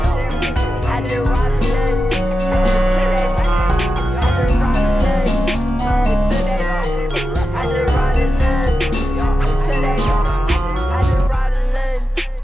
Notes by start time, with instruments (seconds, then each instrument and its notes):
Already playing: grand piano C#3 B3 F4, bass clarinet G#3, vibraphone F4
0.04 fingered electric bass G#1, trombone C#3, kick, closed hi-hat
0.29 fingered electric bass D#2, grand piano C#3 B3 F4, vibraphone F4, closed hi-hat
0.55 fingered electric bass G#1, bass clarinet B2, grand piano G#3 F#4 B4, vibraphone D#4, kick, closed hi-hat, shaker
0.82 fingered electric bass G#1, vibraphone C#4, kick, closed hi-hat
1.09 vibraphone C#4, closed hi-hat
1.35 fingered electric bass G#1, bass clarinet C#3, vibraphone D#4, kick, closed hi-hat
1.61 bass clarinet D#3, vibraphone C#4, snare, closed hi-hat, shaker
1.87 closed hi-hat, shaker
2.13 bass clarinet F#3, vibraphone D#4, closed hi-hat
2.39 vibraphone C#4, snare, closed hi-hat, shaker
2.65 trombone D#3, vibraphone D#4, snare, closed hi-hat
2.91 trombone C#3, vibraphone F4, closed hi-hat, shaker
3.17 trombone D#3, vibraphone D#4, closed hi-hat, shaker
3.44 trombone F3, vibraphone F4, closed hi-hat, shaker
3.69 fingered electric bass B1, trombone D#3, grand piano G#3 F#4 G#4, kick, closed hi-hat
3.96 vibraphone F4, closed hi-hat
4.21 fingered electric bass C#2, grand piano C#3 B3 F4, bass clarinet F3, vibraphone F4, kick, closed hi-hat, shaker
4.48 fingered electric bass C#2, bass clarinet A#3, vibraphone C#4, kick, closed hi-hat
4.74 bass clarinet G#3, vibraphone C#4, snare, closed hi-hat
5.00 fingered electric bass F2, bass clarinet F#3, vibraphone D#4, kick, snare, closed hi-hat
5.26 bass clarinet G#3, vibraphone C#4, snare, closed hi-hat, shaker
5.52 fingered electric bass C#2, bass clarinet A#3, snare, closed hi-hat, shaker
5.79 bass clarinet B3, vibraphone D#4, closed hi-hat
6.04 bass clarinet G#3, vibraphone C#4, closed hi-hat, shaker
6.31 bass clarinet F#3, vibraphone D#4, snare, closed hi-hat
6.57 bass clarinet F3, vibraphone F4, snare, closed hi-hat, shaker
6.83 bass clarinet D#3, vibraphone D#4, closed hi-hat, shaker
7.09 bass clarinet C#3, vibraphone F4, closed hi-hat, shaker
7.35 fingered electric bass G#1, bass clarinet F3, kick, closed hi-hat
7.62 fingered electric bass C#2, bass clarinet D#3, vibraphone F4, closed hi-hat
7.87 fingered electric bass C#2, grand piano C#3 B3 D#4 F#4, bass clarinet C#3, vibraphone D#4, kick, closed hi-hat, shaker
8.14 fingered electric bass C#2, bass clarinet D#3, vibraphone C#4, kick, closed hi-hat
8.40 bass clarinet F3, vibraphone C#4, kick, closed hi-hat
8.66 fingered electric bass C#2, bass clarinet D#3, vibraphone D#4, kick, closed hi-hat
8.92 bass clarinet C#3, vibraphone C#4, snare, closed hi-hat, shaker
9.18 closed hi-hat, shaker
9.45 trombone D#3, vibraphone D#4, closed hi-hat
9.71 trombone F3, vibraphone C#4, closed hi-hat, shaker
9.84 trombone F#3
9.97 trombone G#3, vibraphone D#4, snare, closed hi-hat
10.23 trombone D#3, vibraphone F4, closed hi-hat
10.50 trombone F3, vibraphone D#4, kick, closed hi-hat
10.75 trombone F#3, vibraphone F4, closed hi-hat, shaker
11.02 fingered electric bass C#2, kick, snare, shaker
11.20 mid tom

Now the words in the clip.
nigga. I just ride in love into that. nigga. I just ride in love into that. nigga. I just ride in love into that. I just ride in love